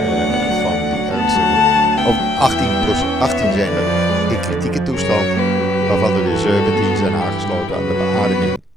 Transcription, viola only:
0, 0, Header, 1, 2, 480
1, 0, Start_track
1, 0, Key_signature, 2, "minor"
1, 0, Tempo, 842697
1, 1367, Time_signature, 6, 3, 24, 8
1, 2815, Tempo, 903614
1, 3775, Tempo, 958466
1, 4681, End_track
2, 0, Start_track
2, 0, Title_t, "Viola"
2, 0, Program_c, 0, 41
2, 46, Note_on_c, 0, 54, 51
2, 169, Note_on_c, 0, 59, 55
2, 177, Note_off_c, 0, 54, 0
2, 287, Note_on_c, 0, 54, 49
2, 295, Note_off_c, 0, 59, 0
2, 406, Note_on_c, 0, 50, 52
2, 415, Note_off_c, 0, 54, 0
2, 527, Note_on_c, 0, 54, 60
2, 536, Note_off_c, 0, 50, 0
2, 648, Note_on_c, 0, 59, 60
2, 657, Note_off_c, 0, 54, 0
2, 771, Note_on_c, 0, 54, 57
2, 779, Note_off_c, 0, 59, 0
2, 889, Note_on_c, 0, 50, 62
2, 898, Note_off_c, 0, 54, 0
2, 1005, Note_on_c, 0, 54, 53
2, 1013, Note_off_c, 0, 50, 0
2, 1123, Note_on_c, 0, 59, 56
2, 1132, Note_off_c, 0, 54, 0
2, 1252, Note_on_c, 0, 54, 50
2, 1261, Note_off_c, 0, 59, 0
2, 1366, Note_off_c, 0, 54, 0
2, 1369, Note_on_c, 0, 52, 59
2, 1485, Note_on_c, 0, 55, 57
2, 1493, Note_off_c, 0, 52, 0
2, 1606, Note_on_c, 0, 59, 58
2, 1614, Note_off_c, 0, 55, 0
2, 1724, Note_on_c, 0, 61, 53
2, 1733, Note_off_c, 0, 59, 0
2, 1845, Note_on_c, 0, 59, 54
2, 1853, Note_off_c, 0, 61, 0
2, 1961, Note_on_c, 0, 55, 60
2, 1969, Note_off_c, 0, 59, 0
2, 2083, Note_off_c, 0, 55, 0
2, 2086, Note_on_c, 0, 50, 57
2, 2203, Note_on_c, 0, 53, 54
2, 2212, Note_off_c, 0, 50, 0
2, 2330, Note_on_c, 0, 56, 60
2, 2338, Note_off_c, 0, 53, 0
2, 2449, Note_on_c, 0, 53, 55
2, 2457, Note_off_c, 0, 56, 0
2, 2565, Note_on_c, 0, 50, 55
2, 2573, Note_off_c, 0, 53, 0
2, 2686, Note_on_c, 0, 53, 50
2, 2694, Note_off_c, 0, 50, 0
2, 2804, Note_off_c, 0, 53, 0
2, 2808, Note_on_c, 0, 49, 61
2, 2923, Note_on_c, 0, 54, 54
2, 2931, Note_off_c, 0, 49, 0
2, 3039, Note_on_c, 0, 58, 58
2, 3047, Note_off_c, 0, 54, 0
2, 3160, Note_on_c, 0, 54, 51
2, 3167, Note_off_c, 0, 58, 0
2, 3279, Note_on_c, 0, 49, 48
2, 3287, Note_off_c, 0, 54, 0
2, 3403, Note_on_c, 0, 54, 53
2, 3411, Note_off_c, 0, 49, 0
2, 3525, Note_off_c, 0, 54, 0
2, 3529, Note_on_c, 0, 52, 59
2, 3650, Note_on_c, 0, 55, 52
2, 3658, Note_off_c, 0, 52, 0
2, 3777, Note_on_c, 0, 59, 59
2, 3784, Note_off_c, 0, 55, 0
2, 3892, Note_on_c, 0, 55, 49
2, 3899, Note_off_c, 0, 59, 0
2, 4010, Note_on_c, 0, 52, 50
2, 4018, Note_off_c, 0, 55, 0
2, 4127, Note_on_c, 0, 55, 45
2, 4134, Note_off_c, 0, 52, 0
2, 4247, Note_off_c, 0, 55, 0
2, 4250, Note_on_c, 0, 49, 54
2, 4374, Note_on_c, 0, 54, 51
2, 4381, Note_off_c, 0, 49, 0
2, 4490, Note_on_c, 0, 59, 53
2, 4497, Note_off_c, 0, 54, 0
2, 4612, Note_on_c, 0, 54, 45
2, 4620, Note_off_c, 0, 59, 0
2, 4681, Note_off_c, 0, 54, 0
2, 4681, End_track
0, 0, End_of_file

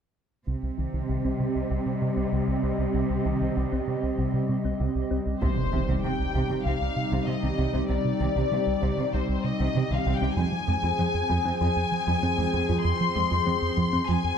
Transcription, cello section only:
0, 0, Header, 1, 2, 480
1, 0, Start_track
1, 0, Key_signature, -3, "minor"
1, 0, Tempo, 618557
1, 365, Time_signature, 4, 2, 24, 8
1, 11152, End_track
2, 0, Start_track
2, 0, Title_t, "Cello section"
2, 0, Program_c, 0, 48
2, 367, Note_on_c, 0, 48, 27
2, 4019, Note_off_c, 0, 48, 0
2, 4207, Note_on_c, 0, 48, 35
2, 4255, Note_off_c, 0, 48, 0
2, 4445, Note_on_c, 0, 48, 28
2, 4493, Note_off_c, 0, 48, 0
2, 4569, Note_on_c, 0, 48, 36
2, 4616, Note_off_c, 0, 48, 0
2, 4692, Note_on_c, 0, 48, 22
2, 4739, Note_off_c, 0, 48, 0
2, 4930, Note_on_c, 0, 48, 34
2, 4977, Note_off_c, 0, 48, 0
2, 5048, Note_on_c, 0, 48, 27
2, 5095, Note_off_c, 0, 48, 0
2, 5168, Note_on_c, 0, 48, 40
2, 5216, Note_off_c, 0, 48, 0
2, 5528, Note_on_c, 0, 48, 38
2, 5575, Note_off_c, 0, 48, 0
2, 5648, Note_on_c, 0, 48, 27
2, 5695, Note_off_c, 0, 48, 0
2, 5766, Note_on_c, 0, 48, 26
2, 5813, Note_off_c, 0, 48, 0
2, 5887, Note_on_c, 0, 48, 39
2, 5934, Note_off_c, 0, 48, 0
2, 6009, Note_on_c, 0, 48, 27
2, 6056, Note_off_c, 0, 48, 0
2, 6123, Note_on_c, 0, 48, 38
2, 6171, Note_off_c, 0, 48, 0
2, 6366, Note_on_c, 0, 48, 29
2, 6413, Note_off_c, 0, 48, 0
2, 6488, Note_on_c, 0, 48, 35
2, 6535, Note_off_c, 0, 48, 0
2, 6608, Note_on_c, 0, 48, 26
2, 6656, Note_off_c, 0, 48, 0
2, 6847, Note_on_c, 0, 48, 38
2, 6895, Note_off_c, 0, 48, 0
2, 6969, Note_on_c, 0, 48, 30
2, 7016, Note_off_c, 0, 48, 0
2, 7089, Note_on_c, 0, 48, 46
2, 7136, Note_off_c, 0, 48, 0
2, 7451, Note_on_c, 0, 48, 39
2, 7498, Note_off_c, 0, 48, 0
2, 7571, Note_on_c, 0, 48, 32
2, 7617, Note_off_c, 0, 48, 0
2, 7686, Note_on_c, 0, 48, 28
2, 7734, Note_off_c, 0, 48, 0
2, 7806, Note_on_c, 0, 48, 45
2, 7853, Note_off_c, 0, 48, 0
2, 7926, Note_on_c, 0, 48, 29
2, 7974, Note_off_c, 0, 48, 0
2, 8046, Note_on_c, 0, 41, 44
2, 8094, Note_off_c, 0, 41, 0
2, 8286, Note_on_c, 0, 41, 29
2, 8334, Note_off_c, 0, 41, 0
2, 8406, Note_on_c, 0, 41, 38
2, 8454, Note_off_c, 0, 41, 0
2, 8527, Note_on_c, 0, 41, 29
2, 8575, Note_off_c, 0, 41, 0
2, 8765, Note_on_c, 0, 41, 44
2, 8813, Note_off_c, 0, 41, 0
2, 8887, Note_on_c, 0, 41, 34
2, 8935, Note_off_c, 0, 41, 0
2, 9004, Note_on_c, 0, 41, 53
2, 9052, Note_off_c, 0, 41, 0
2, 9367, Note_on_c, 0, 41, 42
2, 9414, Note_off_c, 0, 41, 0
2, 9484, Note_on_c, 0, 41, 38
2, 9532, Note_off_c, 0, 41, 0
2, 9607, Note_on_c, 0, 41, 35
2, 9654, Note_off_c, 0, 41, 0
2, 9727, Note_on_c, 0, 41, 49
2, 9775, Note_off_c, 0, 41, 0
2, 9849, Note_on_c, 0, 41, 31
2, 9896, Note_off_c, 0, 41, 0
2, 9964, Note_on_c, 0, 41, 51
2, 10012, Note_off_c, 0, 41, 0
2, 10208, Note_on_c, 0, 41, 37
2, 10255, Note_off_c, 0, 41, 0
2, 10325, Note_on_c, 0, 41, 45
2, 10373, Note_off_c, 0, 41, 0
2, 10446, Note_on_c, 0, 41, 37
2, 10493, Note_off_c, 0, 41, 0
2, 10686, Note_on_c, 0, 41, 45
2, 10733, Note_off_c, 0, 41, 0
2, 10803, Note_on_c, 0, 41, 38
2, 10852, Note_off_c, 0, 41, 0
2, 10928, Note_on_c, 0, 41, 54
2, 10976, Note_off_c, 0, 41, 0
2, 11152, End_track
0, 0, End_of_file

